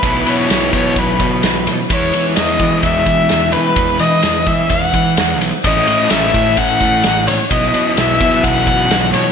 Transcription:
<<
  \new Staff \with { instrumentName = "Erhu" } { \time 4/4 \key e \major \tempo 4 = 128 b'8 cis''4 cis''8 b'4. r8 | cis''4 dis''4 e''4. b'8~ | b'8 dis''4 e''8 fis''4. r8 | dis''4 e''4 fis''4. cis''8 |
dis''4 e''4 fis''4. cis''8 | }
  \new Staff \with { instrumentName = "Distorted electric guitar" } { \clef bass \time 4/4 \key e \major <b, e fis b e'>1 | <e gis b e'>1~ | <e gis b e'>1 | <a, e a cis' e'>1 |
<b, e fis b e'>1 | }
  \new Staff \with { instrumentName = "Overdriven electric guitar" } { \clef bass \time 4/4 \key e \major <b, e fis b e'>1 | <e gis b e'>1~ | <e gis b e'>1 | <a, e a cis' e'>1 |
<b, e fis b e'>1 | }
  \new Staff \with { instrumentName = "Picked electric bass" } { \clef bass \time 4/4 \key e \major b,,8 b,8 b,,8 b,8 b,,8 b,8 b,,8 b,16 r16 | e,8 e8 e,8 e8 e,8 e8 e,8 e16 r16 | e,8 e8 e,8 e8 e,8 e8 e,8 b,,16 r16 | a,,8 a,8 a,,8 a,8 a,,8 a,8 a,,8 ais,,16 r16 |
b,,8 b,8 b,,8 b,8 b,,8 b,8 b,,8 b,16 r16 | }
  \new DrumStaff \with { instrumentName = "Drums" } \drummode { \time 4/4 <bd cymr>8 cymr8 <cymr sn>8 <bd cymr>8 <bd cymr>8 <bd cymr>8 <cymr sn>8 cymr8 | <bd cymr>8 cymr8 <cymr sn>8 <bd cymr>8 <bd cymr>8 <bd cymr>8 <cymr sn>8 cymr8 | <bd cymr>8 cymr8 <cymr sn>8 <bd cymr>8 <bd cymr>8 <bd cymr>8 <cymr sn>8 cymr8 | <bd cymr>16 sn16 cymr8 <cymr sn>8 <bd cymr>8 <bd cymr>8 <bd cymr>8 <cymr sn>8 cymr8 |
<bd cymr>16 sn16 cymr8 <cymr sn>8 <bd cymr>8 <bd cymr>8 <bd cymr>8 <cymr sn>8 cymr8 | }
>>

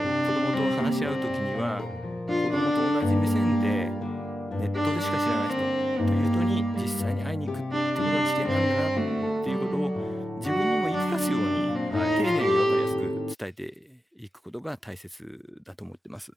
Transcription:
<<
  \new Staff \with { instrumentName = "Cello" } { \time 3/4 \key g \minor \tempo 4 = 121 d'4 c'8 bes8 c'4~ | c'8 r4 f'8 d'4 | bes2~ bes8 r8 | r8 d'8 d'4 c'4 |
bes4. g4 r8 | r8 d'8 d'4 c'4 | a4 g8 fis4 r8 | fis'4 d'8 d'8~ \tuplet 3/2 { d'4 c'8 } |
\tuplet 3/2 { ees'4 f'8 } g'4 r4 | }
  \new Staff \with { instrumentName = "Nylon-string guitar" } { \clef bass \time 3/4 \key g \minor << { r8 g'4 g'4. | r8 bes'4 d'8 r8 a'8 | r8 bes'4 f'8 bes4 | d'8 g'16 bes'8. bes4. |
ees'8 g'4 bes4. | g'8 g'4 d'4. | fis'8 a'4 d'4. | d'8 d'4 d'4. |
ees'8 g'4 c'4. | } \\ { c4 g4 d8 c8 | bes,4 f4 d4 | g,4 g4 d4 | g,4 g4 d4 |
g,4 g4 g,4 | c4 g4 g,4 | d4 fis4 a,4 | d4 fis4 c8 bes,8 |
a,4 a4 ees4 | } >> }
>>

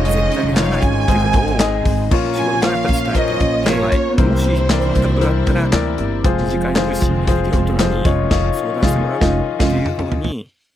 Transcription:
<<
  \new Staff \with { instrumentName = "Violin section" } { \time 4/4 \key bes \minor \tempo 4 = 116 ees''4 f''8 aes''2 r8 | r8 aes''8 f''4 ees''4 des''4 | c''2. r4 | r1 |
r1 | }
  \new Staff \with { instrumentName = "Grand piano" } { \time 4/4 \key bes \minor <ees' f' des''>8. r16 <ees' f' des''>8. r16 <ees' aes' c''>8. r16 <ees' aes' ees''>8. r16 | <f' bes' des''>8. r16 <f' bes' des''>8. r16 <f' bes' c'' des''>8. r16 <f' bes' des''>8. r16 | <e' bes' c''>8. r16 <e' bes' d''>8. r16 <e' bes' c''>8. r16 <e' bes' d''>8. r16 | <f' aes' c''>8. r16 <f' aes' c''>8. r16 <f' aes' c''>8. r16 <f' aes' c''>8 <ees' f' des''>8 |
<ees' f' des''>8 r8 <ees' f' aes'>8 r16 <ees' f'>8 r16 <ees' f'>8 r4 | }
  \new Staff \with { instrumentName = "Grand piano" } { \clef bass \time 4/4 \key bes \minor r2 aes,4. r8 | bes,4. r2 r8 | c4. r2 r8 | r1 |
r1 | }
  \new Staff \with { instrumentName = "Steel-string acoustic guitar" } { \time 4/4 \key bes \minor <f, ees aes des' ees' aes'>8 <aes des' ees' aes'>8 <aes des' ees' aes'>8 <aes des' ees' aes'>8 <aes, ees aes c' ees' aes'>8 <aes c' ees' aes'>8 <aes c' ees' aes'>8 <aes c' ees' aes'>8 | <bes, f bes des' f'>8 <bes des' f'>8 <bes, f bes des' f'>8 <bes des' f'>8 <f bes des' f'>8 <bes des' f'>8 <bes, f bes des' f'>8 <bes des' f'>8 | <c e bes c' g'>8 <bes c' g'>8 <c e bes c' g'>8 <bes c' g'>8 <e bes c' g'>8 <bes c' g'>8 <c e bes c' g'>8 <bes c' g'>8 | <f, c f aes c' f'>8 <f aes c' f'>8 <f, c f aes c' f'>8 <f aes c' f'>8 <f aes c' f'>8 <f aes c' f'>8 <f, c f aes c' f'>8 <aes des' ees' f'>8 |
<f, ees aes des' ees' f'>8 r8 <f, ees aes des' ees' f'>8 r16 <aes des' ees' f'>8 r16 <aes des' ees' f'>8 r4 | }
  \new Staff \with { instrumentName = "String section" } { \clef bass \time 4/4 \key bes \minor << { <f des'>2 <aes c'>2 | <bes des'>1 | <c g d' e'>1 | <aes c'>2.~ <aes c'>8 des'8~ |
des'1 | } \\ { ees1 | f1 | r1 | f2.~ f8 ees8~ |
ees1 | } >> }
  \new Staff \with { instrumentName = "Upright bass" } { \clef bass \time 4/4 \key bes \minor f,,8 r16 f,,8. aes,,8 aes,,4. aes,,8 | bes,,4. bes,,4 bes,,4 r8 | c,4. c,4 c,8 d,8 g,,8 | f,,4. f,,4 f,,4 f,,8 |
f,,8 r8 f,,8 r16 f,,8 r16 f,,8 r4 | }
  \new DrumStaff \with { instrumentName = "Drums" } \drummode { \time 4/4 hh8 hh8 <hc hh sn>8 <hh bd>8 <hh bd>8 <hh bd>16 hh16 <hc hh sn>8 <hho bd>8 | <cymc bd>16 sn16 hh8 <hc hh sn>16 hh16 <hh bd>8 <hh bd>8 <hh bd>8 <hc hh sn>8 <hh bd>8 | <hh bd>8 hh8 <hc hh sn>16 hh16 <hh bd>8 hh8 <hh bd>8 <hc hh sn>8 hh8 | <hh bd>16 sn16 hh8 <hc hh sn>8 <hh bd>8 <hh bd>8 <hh bd>8 <hc hh sn>8 <hh bd>8 |
<cymc bd sn>4 <bd sn>8. <bd sn>16 r8 <cymc bd sn>8 toml16 toml16 tomfh16 tomfh16 | }
>>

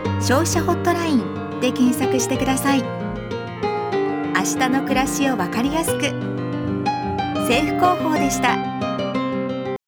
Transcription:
\new Staff \with { instrumentName = "Nylon-string guitar" } { \time 3/4 \key bes \mixolydian \tempo 4 = 92 << { bes'2. | g'16 bes'16 d''8 c''4 bes'8 aes'8 | g'2. | \key c \minor b'4. aes''8 g''16 ees''16 f''8 |
ees''8 f''8 g''8 ees''16 d''16 c''4 | } \\ { g,16 bes16 ees16 g16 bes16 ees16 d16 ees16 bes16 ees16 bes16 ees'16 | bes,16 bes16 f16 bes16 f16 bes16 aes16 f16 bes16 f16 bes16 f'16 | d16 bes16 f16 bes16 f16 bes16 aes16 f16 bes16 f16 bes16 f'16 | b,16 d'16 g16 f16 d'16 g16 f16 g16 d'16 g16 d'16 g'16 |
c16 c'16 g16 c'16 g16 c'16 bes16 g16 c'16 g16 c'16 g'16 | } >> }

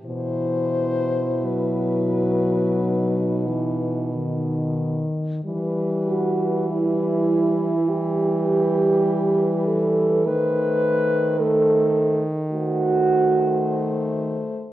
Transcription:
<<
  \new Staff \with { instrumentName = "French horn" } { \time 4/4 \key e \minor \tempo 4 = 50 c''4 b'2 r4 | b'4 b'4 b'2 | bis'4 bis'8. r16 bis'2 | }
  \new Staff \with { instrumentName = "French horn" } { \time 4/4 \key e \minor e'2 dis'4.~ dis'16 r16 | r8 fis'8 e'4 g'4. a'8 | b'4 a'8. r16 fis'4. r8 | }
  \new Staff \with { instrumentName = "French horn" } { \clef bass \time 4/4 \key e \minor e4 fis4. e8 dis4 | g4 g4 g2 | a4 a8. r16 a2 | }
  \new Staff \with { instrumentName = "French horn" } { \clef bass \time 4/4 \key e \minor b,2.~ b,8. r16 | e1 | dis2.~ dis8. r16 | }
>>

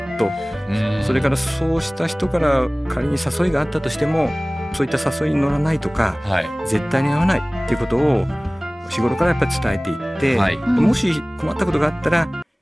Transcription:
<<
  \new Staff \with { instrumentName = "Flute" } { \time 4/4 \key d \dorian \tempo 4 = 193 f''4. r8 d''4. r8 | r1 | r1 | d''8 e''8 g''8 g''2 d''8~ |
d''4. r2 r8 | c''2 a''2 | e''2 r2 | \tuplet 3/2 { r4 g''8~ g''8 a''8 g''8~ } g''4 e''4 |
d''4 r2. | r1 | }
  \new Staff \with { instrumentName = "Grand piano" } { \time 4/4 \key d \dorian <f f' f''>4 <a a' c''>8 <b b' d''>4 <b b' d''>4 <g g' b'>8~ | <g g' b'>8 <e e' e''>4 <g g' b'>4 <g g' b'>4 <d d' d''>8 | <d d' d''>4 <f f' a'>8 <gis gis' b'>4 <gis gis' b'>4 <g g' a'>8~ | <g g' a'>8 <e e' e''>4 <g g' a'>4 <g g' a'>4 <e e' e''>8 |
<e e' e''>4 <g g' bes'>8 <g g' a'>4 <g g' a'>4 <a a' c''>8 | r8 <c' c'' c'''>8 <a a' a''>8 <f f' f''>4 <c' c'' c'''>4 <f' f'' f'''>8 | <f f' f''>8 <bes bes' bes''>4 <bes bes' bes''>8 <e' e'' e'''>8 <g g' g''>4 <f' f'' f'''>8~ | <f' f'' f'''>8 <c' c'' c'''>8 <a a' a''>8 <f f' f''>4 <c' c'' c'''>4 <e' e'' e'''>8 |
<e e' e''>8 <g g' g''>4 <cis' cis'' cis'''>8 <f' f'' f'''>8 <a a' a''>4 <f' f'' f'''>8~ | <f' f'' f'''>8 <c' c'' c'''>8 <a a' a''>8 <f f' f''>4 <c' c'' c'''>4 <f' f'' f'''>8 | }
  \new Staff \with { instrumentName = "Upright bass" } { \clef bass \time 4/4 \key d \dorian d,4. g,,4. c,4~ | c,4. g,4. b,,4~ | b,,4. e,4. a,,4~ | a,,4. e,4. e,4~ |
e,4. a,,4. d,4~ | d,4. a,,4. g,,4~ | g,,4. c,4 e,8 f,4~ | f,4. c,4. e,4~ |
e,4. a,,4 c,8 d,4~ | d,4. a,,4. cis,4 | }
>>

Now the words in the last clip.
と、うん。それからそうした人から仮に誘いがあったとしてもそういった誘いに乗らないとかはい。絶対に会わないっていうことを日頃からやっぱり伝えていって、はい。もし困ったことがあったら